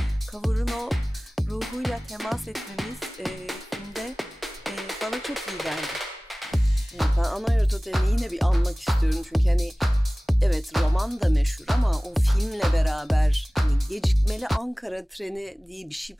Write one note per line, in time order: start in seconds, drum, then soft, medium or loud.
0.09 closed hi-hat soft
0.09 tambourine soft
0.21 open hi-hat loud
0.21 tambourine medium
0.32 closed hi-hat medium
0.32 tambourine soft
0.44 kick loud
0.44 closed hi-hat medium
0.44 tambourine soft
0.56 closed hi-hat soft
0.56 tambourine soft
0.67 snare medium
0.67 open hi-hat loud
0.67 tambourine medium
0.79 closed hi-hat medium
0.79 tambourine soft
0.91 kick loud
0.91 snare medium
0.91 closed hi-hat medium
0.91 tambourine soft
1.03 closed hi-hat soft
1.03 tambourine soft
1.14 open hi-hat loud
1.14 tambourine medium
1.26 closed hi-hat soft
1.26 tambourine soft
1.38 kick loud
1.38 closed hi-hat medium
1.38 tambourine soft
1.50 closed hi-hat soft
1.50 tambourine soft
1.61 snare medium
1.61 open hi-hat loud
1.61 tambourine medium
1.73 closed hi-hat medium
1.73 tambourine soft
1.85 kick loud
1.85 snare medium
1.85 closed hi-hat soft
1.85 tambourine soft
1.96 closed hi-hat soft
1.96 tambourine soft
2.08 open hi-hat loud
2.08 tambourine medium
2.20 snare medium
2.20 closed hi-hat medium
2.20 tambourine soft
2.32 kick loud
2.32 closed hi-hat medium
2.32 tambourine soft
2.43 closed hi-hat soft
2.43 tambourine soft
2.55 snare medium
2.55 open hi-hat loud
2.55 tambourine medium
2.67 closed hi-hat medium
2.67 tambourine soft
2.79 kick loud
2.79 snare medium
2.79 closed hi-hat soft
2.79 tambourine soft
2.90 closed hi-hat soft
2.90 tambourine soft
3.02 snare medium
3.02 open hi-hat loud
3.02 tambourine medium
3.14 closed hi-hat medium
3.14 tambourine soft
3.25 kick loud
3.25 snare medium
3.25 closed hi-hat medium
3.25 tambourine soft
3.37 closed hi-hat soft
3.37 tambourine soft
3.49 snare medium
3.49 open hi-hat loud
3.49 tambourine medium
3.61 closed hi-hat medium
3.61 tambourine soft
3.72 kick loud
3.72 snare medium
3.72 closed hi-hat soft
3.72 tambourine soft
3.84 closed hi-hat soft
3.84 tambourine soft
3.96 snare medium
3.96 open hi-hat loud
3.96 tambourine medium
4.07 closed hi-hat medium
4.07 tambourine soft
4.19 kick loud
4.19 snare medium
4.19 closed hi-hat soft
4.19 tambourine soft
4.31 closed hi-hat soft
4.31 tambourine soft
4.42 snare medium
4.42 open hi-hat loud
4.42 tambourine medium
4.54 closed hi-hat medium
4.54 tambourine soft
4.66 kick loud
4.66 snare medium
4.66 closed hi-hat medium
4.66 tambourine soft
4.78 snare medium
4.78 closed hi-hat soft
4.78 tambourine soft
4.89 snare medium
4.89 open hi-hat loud
4.89 tambourine medium
5.01 snare medium
5.01 closed hi-hat soft
5.01 tambourine soft
5.13 kick loud
5.13 snare loud
5.13 closed hi-hat medium
5.13 tambourine soft
5.24 snare medium
5.24 closed hi-hat soft
5.24 tambourine soft
5.36 snare loud
5.36 open hi-hat loud
5.36 tambourine medium
5.48 snare medium
5.48 closed hi-hat medium
5.48 tambourine soft
5.60 kick loud
5.60 snare loud
5.60 closed hi-hat soft
5.60 tambourine soft
5.66 snare medium
5.71 snare medium
5.71 closed hi-hat soft
5.71 tambourine soft
5.77 snare medium
5.83 snare loud
5.83 open hi-hat loud
5.83 tambourine medium
5.89 snare medium
5.95 snare medium
5.95 closed hi-hat soft
5.95 tambourine soft
6.01 snare loud
6.30 snare medium
6.42 snare medium
6.53 kick loud
6.53 closed hi-hat medium
6.53 crash loud
6.53 tambourine soft
6.65 closed hi-hat soft
6.65 tambourine soft
6.77 open hi-hat loud
6.77 tambourine medium
6.89 closed hi-hat medium
6.89 tambourine soft
7.00 kick loud
7.00 clap loud
7.00 closed hi-hat medium
7.00 tambourine soft
7.12 closed hi-hat soft
7.12 tambourine soft
7.24 open hi-hat loud
7.24 tambourine medium
7.36 closed hi-hat medium
7.36 tambourine soft
7.47 kick loud
7.47 closed hi-hat medium
7.47 tambourine soft
7.59 closed hi-hat soft
7.59 tambourine soft
7.71 open hi-hat loud
7.71 tambourine medium
7.83 closed hi-hat medium
7.83 tambourine soft
7.94 kick loud
7.94 clap loud
7.94 closed hi-hat medium
7.94 tambourine soft
8.06 closed hi-hat soft
8.06 tambourine soft
8.18 open hi-hat loud
8.18 tambourine medium
8.29 closed hi-hat medium
8.29 tambourine soft
8.41 kick loud
8.41 closed hi-hat medium
8.41 tambourine soft
8.53 clap soft
8.53 closed hi-hat soft
8.53 tambourine soft
8.65 open hi-hat loud
8.65 tambourine medium
8.76 closed hi-hat medium
8.76 tambourine soft
8.88 kick loud
8.88 clap loud
8.88 closed hi-hat medium
8.88 tambourine soft
9.00 closed hi-hat soft
9.00 tambourine soft
9.12 open hi-hat loud
9.12 tambourine medium
9.23 closed hi-hat medium
9.23 tambourine soft
9.35 kick loud
9.35 closed hi-hat soft
9.35 tambourine soft
9.47 closed hi-hat soft
9.47 tambourine soft
9.58 open hi-hat loud
9.58 tambourine medium
9.70 closed hi-hat medium
9.70 tambourine soft
9.82 kick loud
9.82 clap loud
9.82 closed hi-hat medium
9.82 tambourine soft
9.94 closed hi-hat soft
9.94 tambourine soft
10.05 open hi-hat loud
10.05 tambourine medium
10.17 closed hi-hat medium
10.17 tambourine soft
10.29 kick loud
10.29 closed hi-hat soft
10.29 tambourine soft
10.41 closed hi-hat soft
10.41 tambourine soft
10.52 open hi-hat loud
10.52 tambourine medium
10.64 closed hi-hat medium
10.64 tambourine soft
10.76 kick loud
10.76 clap loud
10.76 closed hi-hat medium
10.76 tambourine soft
10.87 closed hi-hat soft
10.87 tambourine soft
10.99 open hi-hat loud
10.99 tambourine medium
11.11 closed hi-hat medium
11.11 tambourine soft
11.22 kick loud
11.22 closed hi-hat soft
11.22 tambourine soft
11.34 closed hi-hat soft
11.34 tambourine soft
11.46 open hi-hat loud
11.46 tambourine medium
11.58 closed hi-hat medium
11.58 tambourine soft
11.69 kick loud
11.69 clap loud
11.69 closed hi-hat medium
11.69 tambourine soft
11.81 closed hi-hat soft
11.81 tambourine soft
11.93 open hi-hat loud
11.93 tambourine medium
12.04 closed hi-hat medium
12.04 tambourine soft
12.16 kick loud
12.16 closed hi-hat medium
12.16 tambourine soft
12.28 clap soft
12.28 closed hi-hat soft
12.28 tambourine soft
12.40 open hi-hat loud
12.40 tambourine medium
12.51 closed hi-hat soft
12.51 tambourine soft
12.63 kick loud
12.63 clap loud
12.63 closed hi-hat medium
12.63 tambourine soft
12.75 closed hi-hat soft
12.75 tambourine soft
12.87 open hi-hat loud
12.87 tambourine medium
12.98 closed hi-hat soft
12.98 tambourine soft
13.10 kick loud
13.10 closed hi-hat soft
13.10 tambourine soft
13.22 closed hi-hat soft
13.22 tambourine soft
13.33 open hi-hat loud
13.33 tambourine medium
13.45 closed hi-hat medium
13.45 tambourine soft
13.57 kick loud
13.57 clap loud
13.57 closed hi-hat soft
13.57 tambourine soft
13.69 closed hi-hat soft
13.69 tambourine soft
13.80 open hi-hat loud
13.80 tambourine medium
13.92 closed hi-hat medium
13.92 tambourine soft
14.04 kick loud
14.04 closed hi-hat soft
14.04 tambourine soft
14.15 closed hi-hat soft
14.15 tambourine soft
14.27 open hi-hat loud
14.27 tambourine medium
14.39 closed hi-hat medium
14.39 tambourine soft
14.51 kick loud
14.51 clap loud
14.51 closed hi-hat medium
14.51 tambourine soft